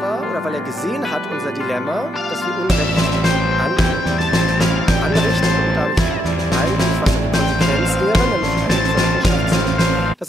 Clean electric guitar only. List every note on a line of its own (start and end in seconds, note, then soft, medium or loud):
0.00 1.05 G3 soft
0.00 0.77 D4 soft
0.00 0.22 F4 soft
0.00 0.23 B4 medium
0.23 1.59 F4 soft
0.51 1.87 A2 soft
0.78 1.30 D4 soft
1.05 2.42 B4 medium
1.32 2.13 D4 soft
1.60 2.41 F4 soft
1.87 2.69 G3 soft
2.14 2.69 D4 medium
2.42 2.69 F4 soft
2.69 4.09 A2 medium
2.97 3.51 C4 medium
3.24 5.42 C5 medium
3.52 4.33 C4 medium
3.78 4.59 E4 medium
4.06 5.42 G3 medium
4.33 5.15 C4 medium
4.61 5.96 E4 medium
4.88 6.29 A2 medium
5.16 5.70 C4 medium
5.42 7.61 C5 medium
5.71 6.52 C4 medium
5.97 6.78 E4 medium
6.26 7.07 G3 medium
6.52 7.34 C4 medium
6.79 7.06 E4 medium
7.07 9.24 A2 medium
7.34 7.88 C4 medium
7.61 9.78 C5 medium
7.88 8.69 C4 medium
8.15 8.96 F4 medium
8.42 10.14 A3 medium
8.69 9.51 C4 medium
8.97 10.14 F4 medium
9.24 10.14 A2 medium
9.52 10.05 C4 medium
9.78 10.14 C5 medium
10.05 10.14 C4 medium